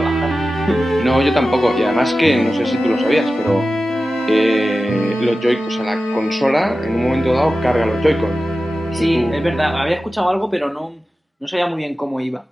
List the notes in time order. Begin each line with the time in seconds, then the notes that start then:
Already playing: E2 E4 G4
0.30 D4
0.69 C4 A4
1.06 E2 G4
1.46 B3 F#4 B4
1.86 E4
2.24 G2 B3 D4 E5
2.64 B3 C4 E5
3.05 D4
3.46 A2 E4
3.91 C4 E5
4.88 B2 A3 D#5
5.43 A3 D#5
6.63 E2 G3 E4 B4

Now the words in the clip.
bajaran. No, yo tampoco. Y además que, no sé si tú lo sabías, pero eh, los Joy-Con, o sea, la consola en un momento dado carga los Joy-Con. No sé Sí, tú- es verdad. Había escuchado algo, pero no, no sabía muy bien cómo iba.